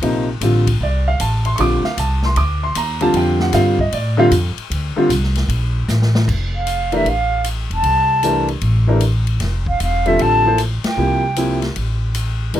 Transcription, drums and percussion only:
0.02 ride medium
0.41 hi-hat pedal medium
0.41 ride medium
0.67 kick soft
0.67 ride medium
1.20 hi-hat pedal medium
1.20 ride medium
1.45 ride soft
1.58 ride medium
1.84 snare soft
1.98 hi-hat pedal medium
1.98 ride medium
2.23 snare soft
2.36 ride medium
2.75 hi-hat pedal medium
2.75 ride medium
3.01 ride soft
3.14 ride medium
3.40 snare soft
3.53 snare soft
3.53 hi-hat pedal medium
3.53 ride medium
3.79 kick medium
3.92 ride medium
4.31 hi-hat pedal medium
4.31 ride medium
4.58 ride soft
4.71 ride medium
5.10 hi-hat pedal medium
5.10 ride medium
5.23 snare soft
5.35 snare soft
5.35 ride medium
5.49 ride medium
5.88 snare medium
5.88 hi-hat pedal medium
6.02 snare medium
6.15 snare loud
6.28 kick medium
6.28 crash medium
6.67 hi-hat pedal medium
6.67 ride medium
6.92 ride soft
7.06 ride soft
7.44 hi-hat pedal medium
7.44 ride medium
7.71 ride soft
7.84 ride medium
8.23 hi-hat pedal medium
8.23 ride medium
8.48 ride soft
8.61 ride medium
9.00 hi-hat pedal medium
9.00 ride medium
9.27 ride soft
9.40 snare soft
9.40 ride medium
9.66 kick medium
9.80 hi-hat pedal medium
9.80 ride medium
10.06 ride soft
10.19 ride medium
10.58 hi-hat pedal medium
10.58 ride medium
10.84 snare medium
10.84 ride medium
11.36 hi-hat pedal soft
11.36 ride medium
11.62 snare soft
11.62 ride soft
11.76 ride medium
12.14 hi-hat pedal medium
12.14 ride medium
12.54 ride medium

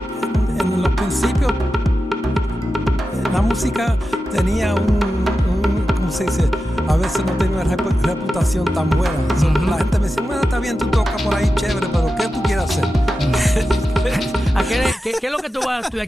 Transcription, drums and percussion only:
0.23 cross-stick medium
0.35 kick loud
0.35 djembe tone medium
0.59 cross-stick medium
0.59 djembe tone medium
0.85 kick loud
0.85 cross-stick medium
0.85 djembe bass medium
0.98 djembe slap loud
0.98 djembe tone medium
1.23 cross-stick medium
1.23 djembe slap medium
1.23 djembe tone medium
1.35 kick loud
1.49 cross-stick medium
1.60 djembe tone medium
1.60 djembe bass medium
1.74 kick medium
1.74 cross-stick medium
1.86 kick loud
1.86 djembe tone medium
2.12 cross-stick medium
2.24 djembe tone medium
2.36 kick loud
2.36 cross-stick medium
2.50 djembe tone medium
2.75 cross-stick medium
2.86 kick loud
2.86 cross-stick medium
2.86 djembe bass medium
2.99 djembe slap medium
2.99 djembe tone medium
3.25 cross-stick medium
3.25 djembe slap medium
3.36 kick loud
3.36 djembe tone medium
3.51 cross-stick medium
3.62 djembe tone medium
3.62 djembe bass medium
3.76 cross-stick medium
3.87 kick loud
4.01 djembe tone medium
4.13 cross-stick medium
4.26 djembe tone medium
4.38 kick loud
4.38 cross-stick medium
4.62 djembe tone medium
4.77 cross-stick medium
4.88 kick loud
4.88 djembe tone medium
4.88 djembe bass medium
5.01 cross-stick medium
5.01 djembe slap medium
5.26 cross-stick medium
5.26 djembe slap medium
5.26 djembe tone medium
5.39 kick loud
5.52 djembe tone medium
5.64 cross-stick medium
5.64 djembe bass medium
5.77 kick medium
5.88 kick loud
5.88 cross-stick medium
5.88 djembe tone medium
6.14 djembe tone medium
6.28 cross-stick medium
6.40 kick loud
6.53 cross-stick medium
6.53 djembe tone medium
6.77 cross-stick medium
6.77 djembe tone medium
6.89 kick loud
6.89 djembe bass medium
7.03 djembe slap medium
7.15 cross-stick medium
7.15 djembe tone medium
7.28 djembe slap medium
7.39 kick loud
7.39 cross-stick medium
7.39 djembe tone medium
7.65 djembe bass medium
7.79 cross-stick medium
7.79 djembe tone medium
7.91 kick loud
8.04 cross-stick medium
8.04 djembe tone medium
8.29 cross-stick medium
8.41 kick loud
8.41 djembe tone medium
8.67 cross-stick medium
8.67 djembe tone medium
8.91 kick loud
8.91 cross-stick medium
8.91 djembe bass loud
9.04 djembe slap loud
9.04 djembe tone medium
9.30 cross-stick medium
9.30 djembe slap medium
9.30 djembe tone medium
9.42 kick loud
9.55 cross-stick medium
9.67 djembe tone medium
9.67 djembe bass medium
9.80 kick medium
9.80 cross-stick medium
9.92 kick loud
9.92 djembe tone medium
10.18 cross-stick medium
10.31 djembe tone medium
10.43 kick loud
10.43 cross-stick medium
10.57 djembe tone medium
10.81 cross-stick medium
10.93 kick loud
10.93 cross-stick medium
10.93 djembe bass medium
10.93 shekere soft
11.06 djembe slap loud
11.06 djembe tone medium
11.06 shekere soft
11.18 shekere medium
11.31 cross-stick medium
11.31 djembe slap medium
11.31 shekere soft
11.43 kick loud
11.43 djembe tone medium
11.43 shekere soft
11.56 cross-stick medium
11.56 shekere soft
11.69 djembe tone medium
11.69 djembe bass medium
11.69 shekere medium
11.81 cross-stick medium
11.81 shekere soft
11.94 kick loud
11.94 shekere soft
12.07 djembe tone medium
12.07 shekere soft
12.20 cross-stick medium
12.20 shekere medium
12.33 djembe tone medium
12.33 shekere soft
12.44 kick loud
12.44 cross-stick medium
12.44 shekere medium
12.59 shekere soft
12.69 djembe tone medium
12.69 shekere medium
12.83 cross-stick medium
12.83 shekere soft
12.94 kick loud
12.94 djembe tone medium
12.94 djembe bass medium
12.94 shekere medium
13.08 cross-stick medium
13.08 djembe slap loud
13.08 shekere soft
13.20 shekere loud
13.33 cross-stick medium
13.33 djembe slap medium
13.33 djembe tone medium
13.33 shekere soft
13.45 kick loud
13.45 shekere soft
13.59 djembe tone medium
13.59 shekere soft
13.70 cross-stick medium
13.70 djembe bass medium
13.70 shekere medium
13.84 kick medium
13.84 shekere soft
13.96 kick loud
13.96 cross-stick medium
13.96 djembe tone medium
13.96 shekere medium
14.09 shekere soft
14.21 djembe tone medium
14.21 shekere loud
14.34 cross-stick medium
14.34 shekere soft
14.46 kick loud
14.46 shekere medium
14.59 cross-stick medium
14.59 djembe tone medium
14.59 shekere soft
14.72 shekere medium
14.85 cross-stick medium
14.85 djembe tone medium
14.85 shekere soft

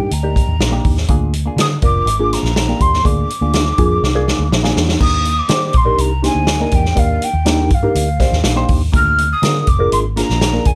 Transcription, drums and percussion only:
0.11 closed hi-hat medium
0.36 kick medium
0.36 closed hi-hat medium
0.61 snare loud
0.61 closed hi-hat medium
0.84 kick medium
0.84 open hi-hat soft
0.97 snare soft
1.08 kick loud
1.08 closed hi-hat medium
1.33 closed hi-hat medium
1.58 snare loud
1.58 closed hi-hat medium
1.82 kick medium
1.82 closed hi-hat medium
2.07 closed hi-hat medium
2.33 snare soft
2.33 closed hi-hat medium
2.45 snare soft
2.56 snare loud
2.56 closed hi-hat medium
2.80 kick medium
2.80 closed hi-hat medium
2.94 snare soft
3.05 kick loud
3.05 closed hi-hat medium
3.30 closed hi-hat medium
3.53 snare loud
3.53 closed hi-hat medium
3.78 kick loud
3.78 closed hi-hat medium
4.04 snare medium
4.28 snare medium
4.52 snare medium
4.65 snare medium
4.77 snare loud
4.89 snare medium
5.01 kick loud
5.01 crash loud
5.25 closed hi-hat medium
5.49 snare loud
5.49 closed hi-hat medium
5.73 kick loud
5.73 closed hi-hat medium
5.98 closed hi-hat medium
6.24 snare soft
6.24 closed hi-hat medium
6.47 snare loud
6.47 closed hi-hat medium
6.71 kick loud
6.71 closed hi-hat medium
6.85 snare soft
6.97 kick loud
6.97 closed hi-hat medium
7.22 closed hi-hat medium
7.46 snare loud
7.46 closed hi-hat medium
7.70 kick medium
7.70 closed hi-hat medium
7.95 closed hi-hat medium
8.20 kick medium
8.20 snare soft
8.20 closed hi-hat medium
8.33 snare soft
8.44 snare loud
8.44 closed hi-hat medium
8.68 kick medium
8.68 open hi-hat medium
8.94 kick loud
8.94 closed hi-hat medium
9.18 closed hi-hat medium
9.43 snare loud
9.43 closed hi-hat medium
9.67 kick medium
9.67 closed hi-hat medium
9.92 closed hi-hat medium
10.17 snare soft
10.17 closed hi-hat medium
10.30 snare soft
10.41 snare loud
10.41 closed hi-hat medium
10.65 kick medium
10.65 closed hi-hat medium

